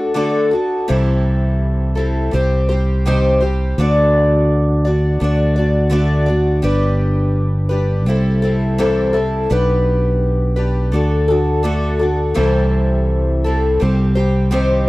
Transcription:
Already playing: D4 F#4 A4
0.14 D3 A3 D4 F#4 A4
0.51 D4 F#4 A4
0.88 C2 C3 E3 G3 C4 E4 A4
1.95 G3 C4 E4 A4
2.31 C2 G3 C4 G4 C5
2.69 G3 C4 G4 C5
3.06 C3 D#3 G3 C4 G4 C5
3.41 G3 C4 G4 C5
3.78 D2 D3 A3 D4 F#4 D5
4.85 D4 F#4 D5
5.20 D2 A3 D4 F#4 D5
5.56 D4 F#4 D5
5.90 D3 A3 D4 F#4 D5
6.26 D4 F#4 D5
6.62 G1 G3 D4 G4 B4
7.69 D4 G4 B4
8.06 C2 G3 C4 E4 A4
8.42 G3 C4 E4 A4
8.78 C3 E3 G3 C4 E4 A4
9.13 G3 C4 E4 A4
9.50 B1 B3 D4 G4 B4
10.56 D4 G4 B4
10.92 D2 A3 D4 F#4 A4
11.28 D4 F#4 A4
11.63 D3 A3 D4 F#4 A4
11.99 D4 F#4 A4
12.34 C2 C3 E3 G3 C4 E4 A4
13.44 C4 E4 A4
13.48 G3
13.80 C2 G3 C4 G4 C5
14.15 G3 C4 G4 C5
14.51 C3 D#3 G3 C4 G4 C5

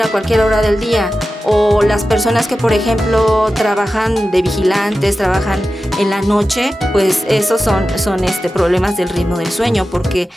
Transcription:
Already playing: B3 D#4 F#4 G#4
0.04 E5, snare, clap, closed hi-hat, shaker
0.23 E2, closed hi-hat, shaker
0.33 F#1 A3 C#4 E4 G#4 E5, kick, open hi-hat
0.53 closed hi-hat, shaker
0.63 kick, closed hi-hat, shaker
0.83 snare, closed hi-hat, shaker
0.88 E5
0.92 D#5, kick, closed hi-hat, shaker
1.12 G#1, closed hi-hat, shaker
1.22 snare, clap, closed hi-hat, shaker
1.41 closed hi-hat, shaker
1.51 F#1 C#5, kick, open hi-hat, shaker
1.71 F#1, kick, closed hi-hat, shaker
1.81 B1 A3 C#4 D#4 F#4, closed hi-hat, shaker
2.00 B1, closed hi-hat, shaker
2.11 F#5, kick, closed hi-hat, shaker
2.30 A2, closed hi-hat, shaker
2.40 snare, clap, closed hi-hat, shaker
2.59 B2, closed hi-hat, shaker
2.69 A3 C#4 D#4 F#4 D#5, kick, open hi-hat
2.88 B1, closed hi-hat, shaker
2.98 C#2 B3 C#4 E4 G#4 E5, kick, closed hi-hat, crash, tambourine, shaker
3.18 snare, closed hi-hat, shaker
3.27 kick, closed hi-hat, tambourine
3.47 B1, closed hi-hat, shaker
3.52 F5
3.57 F#5, snare, clap, closed hi-hat, tambourine, shaker
3.77 closed hi-hat, shaker
3.87 C#2, kick, open hi-hat, tambourine, shaker
4.06 C#2, kick, closed hi-hat, shaker
4.16 G#5, closed hi-hat, tambourine, shaker
4.36 C#2, closed hi-hat, shaker
4.46 C#2 B3 D#4 E4 G#4, kick, closed hi-hat, tambourine
4.65 closed hi-hat, shaker
4.75 snare, clap, closed hi-hat, tambourine, shaker
4.95 C#3, closed hi-hat, shaker
5.05 kick, open hi-hat
5.24 B1, closed hi-hat, shaker
5.34 C#2 B3 D#4 E4 G#4, kick, closed hi-hat, tambourine, shaker
5.54 snare, closed hi-hat, shaker
5.64 kick, closed hi-hat, tambourine
5.83 B1, closed hi-hat, shaker
5.92 B5, snare, clap, closed hi-hat, tambourine, shaker
6.12 closed hi-hat, shaker
6.22 C#2, kick, open hi-hat, tambourine, shaker
6.41 C#2, kick, closed hi-hat, shaker
6.51 E5, closed hi-hat, tambourine, shaker
6.71 C#2, closed hi-hat, shaker
6.81 C#2 B3 D#4 E4 G#4 F#5, kick, closed hi-hat, tambourine
7.00 closed hi-hat, shaker
7.10 snare, clap, closed hi-hat, tambourine, shaker
7.29 C#3, closed hi-hat, shaker
7.40 D#5, open hi-hat
7.59 G#1, closed hi-hat, shaker
7.69 A1 B3 C#4 E4 G#4 E5, kick, closed hi-hat, tambourine, shaker
7.89 snare, closed hi-hat, shaker
7.99 kick, closed hi-hat, tambourine
8.18 G#1, closed hi-hat, shaker
8.28 F#5, snare, clap, closed hi-hat, tambourine, shaker
8.48 closed hi-hat, shaker
8.58 A1, kick, open hi-hat, tambourine, shaker
8.77 A1, kick, closed hi-hat, shaker
8.87 G#5, closed hi-hat, tambourine, shaker
9.07 A1, closed hi-hat, shaker
9.16 A1 B3 C#4 E4 G#4, kick, closed hi-hat, tambourine
9.36 closed hi-hat, shaker
9.46 snare, clap, closed hi-hat, tambourine, shaker
9.65 A2, closed hi-hat, shaker
9.75 kick, open hi-hat
9.94 G#1, closed hi-hat, shaker
10.04 A1 B3 C#4 E4 G#4, kick, closed hi-hat, tambourine, shaker

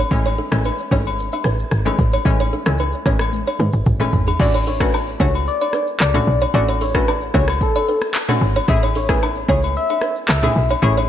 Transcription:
0.11 A1 E3 G#3 A3 C#4, kick, shaker
0.26 C#5, high agogo, shaker
0.38 A4
0.51 A1 E3 G#3 A3 C#4, cross-stick, shaker
0.64 B4, high agogo, shaker
0.78 shaker
0.91 G#1 E3 G#3 A3 C#4 C#5, kick
1.06 high agogo, shaker
1.19 shaker
1.32 E5, high agogo, shaker
1.44 A1 B4, cross-stick
1.58 shaker
1.71 G#1, cross-stick, shaker
1.85 E3 G#3 A3 C#4 A4, high agogo, shaker
1.99 A1, kick, shaker
2.12 C#5, high agogo, shaker
2.25 A1 E3 G#3 A3 C#4, kick, shaker
2.40 C#5, high agogo, shaker
2.52 A4, shaker
2.66 C#2 E3 G#3 A3 C#4, cross-stick, shaker
2.78 B4, high agogo, shaker
2.92 shaker
3.06 A1 E3 G#3 A3 C#4 C#5, kick, cross-stick, shaker
3.19 cross-stick, high agogo, shaker
3.33 high tom, shaker
3.46 C#5, high agogo, shaker
3.59 G#2 B4, mid tom
3.73 G#1, shaker
3.86 G#1, kick, mid tom, shaker
4.00 E3 G#3 A3 C#4 A4, mid tom, high agogo, shaker
4.13 G#1, floor tom, shaker
4.26 G#4, floor tom, high agogo, shaker
4.40 A1 A3 C#4 D4 F#4 D5, kick, crash, shaker
4.54 C#5, high agogo, shaker
4.67 A4 C#5, open hi-hat, shaker
4.80 A3 C#4 D4 F#4 B4, kick, cross-stick, shaker
4.92 B4, high agogo, low woodblock, shaker
5.07 shaker
5.20 C#2 A3 C#4 D4 F#4 C#5, kick
5.34 high agogo, shaker
5.47 D5, shaker
5.61 D5, high agogo, shaker
5.73 B4, cross-stick, shaker
5.87 shaker
6.00 C#2 D5, cross-stick, clap, low woodblock, shaker
6.14 A3 C#4 D4 F#4 A4, mid tom, high agogo, shaker
6.27 B1
6.40 C#5, high agogo, shaker
6.54 A1 A3 C#4 D4 F#4 D5, shaker
6.68 C#5, high agogo, shaker
6.81 A4 C#5, open hi-hat, shaker
6.94 A3 C#4 D4 F#4 B4, kick, cross-stick, shaker
7.07 B4, high agogo, low woodblock, shaker
7.21 shaker
7.34 C#2 A3 C#4 D4 F#4 C#5, kick, cross-stick
7.48 cross-stick, high agogo, shaker
7.61 A4, kick, shaker
7.75 D5, high agogo, shaker
7.88 B4, shaker
8.01 cross-stick, shaker
8.14 clap, low woodblock, shaker
8.28 A3 C#4 D4 F#4 A4, mid tom, high agogo, shaker
8.41 G#1
8.55 C#5, high agogo, shaker
8.68 A1 A3 C#4 E4 G#4 E5, kick, shaker
8.83 C#5, high agogo, shaker
8.95 A4 C#5, open hi-hat, shaker
9.09 A3 C#4 E4 G#4 B4, kick, cross-stick, shaker
9.21 B4, high agogo, low woodblock, shaker
9.35 shaker
9.48 C#2 A3 C#4 E4 G#4 C#5, kick
9.63 high agogo, shaker
9.76 E5, shaker
9.89 E5, high agogo, shaker
10.01 B4, cross-stick, shaker
10.16 shaker
10.28 C#2 E5, cross-stick, clap, low woodblock, shaker
10.43 A3 C#4 E4 G#4 A4, mid tom, high agogo, shaker
10.56 B1
10.69 C#5, high agogo, shaker
10.82 A1 A3 C#4 E4 G#4 C#5, shaker
10.97 C#5, high agogo, shaker

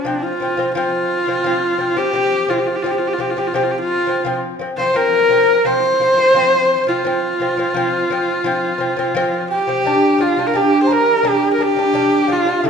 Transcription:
Already playing: D4
0.05 F3 C4
0.22 F4
0.40 F3 C4
0.57 F3 C4
0.74 F3 C4 F4
1.27 F3 C4
1.44 F3 C4
1.78 F3 C4
1.96 F3 C4 G4
2.13 F3 C4
2.48 F3 C4 F4
2.59 G4
2.67 F4
2.76 G4
2.83 F3 C4 F4
2.91 G4
2.99 F4
3.07 G4
3.14 F4
3.18 F3 C4 G4
3.30 F4
3.37 F3 C4 G4
3.47 F4
3.54 F3 C4 G4
3.63 F4
3.71 G4
3.79 F4
4.07 F3 C4
4.25 F3 C4
4.59 F3 C4
4.78 F3 C4 C5
4.94 F3 C4 A#4
5.29 F3 C4
5.65 F3 C4 C5
6.00 F3 C4
6.17 F3 C4
6.34 F3 C4
6.87 F3 C4 F4
7.05 F3 C4
7.40 F3 C4
7.57 F3 C4
7.74 F3 C4
8.10 F3 C4
8.44 F3 C4
8.78 F3 C4
8.97 F3 C4
9.15 F3 C4
9.51 G4 G5
9.67 F3 C4
9.85 G3 D4
10.18 G3 D4 F4 G5
10.23 F5
10.37 G3 D4
10.47 A#4
10.54 G3 D4 G4 G5
10.83 C5
10.87 G3 D4 A#5
10.93 A#4
11.23 G3 D4 A#5
11.28 G4 G5
11.54 A#4 A#5
11.58 G3 D4 G5
11.62 G4
11.77 G3 D4
11.94 G3 D4
12.27 G3 D4 F5
12.32 F4
12.45 G3 D4
12.61 D3 A3 C5

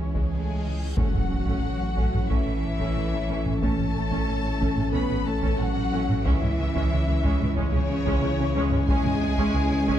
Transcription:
Already playing: C#2 E3 C#4 E4 G#4 C#5, reverse cymbal
0.13 C#3 G#3, taiko
0.30 C#3 G#3 A3 G#4 G#5
0.48 C#3
0.63 C#3 G#3
0.81 C#3
0.96 A1 E3 F#3 A3 C#4 F#4 A4 C#5 F#5, taiko, impact
1.14 A1 A3 C#4, taiko low-mid
1.30 A1 A3 C#4
1.46 A1 A3 C#4, taiko
1.62 A1 A3 C#4
1.80 A1 A3 C#4
1.96 A1 A3 C#4, taiko
2.13 A1 A3 C#4, taiko low-mid
2.29 A1 E3 A3 C#4 E4 E5, taiko
2.46 A1 A3 C#4
2.62 A1 A3 C#4
2.78 A1 A3 C#4, taiko
2.95 A1 A3 C#4
3.12 A1 A3 C#4
3.28 A1 A3 C#4
3.45 A1 A3 C#4, taiko low-mid
3.61 A1 A3 C#4 A4 A5, taiko
3.78 A1 A3 C#4, taiko low-mid
3.95 A1 A3 C#4
4.11 A1 A3 C#4, taiko
4.27 A1 A3 C#4
4.43 A1 A3 C#4
4.61 A1 A3 C#4, taiko
4.77 A1 A3 C#4, taiko low-mid
4.93 A1 A3 B3 C#4 B4 B5, taiko
5.09 A1 A3 C#4
5.26 A1 A3 C#4 A4 A5
5.42 A1 A3 C#4, taiko
5.59 A1 F#3 A3 C#4 F#4 F#5
5.76 A1 A3 C#4
5.92 A1 A3 C#4
6.09 A1 A3 C#4, taiko low-mid
6.25 C#2 E3 G#3 C#4 E4 C#5 E5, taiko
6.42 C#2 G#3 C#4, taiko low-mid
6.59 C#2 G#3 C#4
6.75 C#2 G#3 C#4, taiko
6.91 C#2 G#3 C#4
7.08 C#2 G#3 C#4
7.23 C#2 G#3 C#4, taiko
7.40 C#2 G#3 C#4, taiko low-mid
7.56 C#2 C#3 G#3 C#4 C#5, taiko
7.72 C#2 G#3 C#4
7.89 C#2 G#3 C#4
8.05 C#2 G#3 C#4, taiko
8.22 C#2 G#3 C#4
8.39 C#2 G#3 C#4
8.54 C#2 G#3 C#4
8.70 C#2 G#3 C#4, taiko low-mid
8.87 C#2 G#3 C#4 G#4 G#5, taiko
9.04 C#2 G#3 C#4, taiko low-mid
9.21 C#2 G#3 C#4
9.37 C#2 G#3 C#4, taiko
9.54 C#2 G#3 C#4
9.70 C#2 G#3 C#4
9.86 C#2 G#3 C#4, taiko

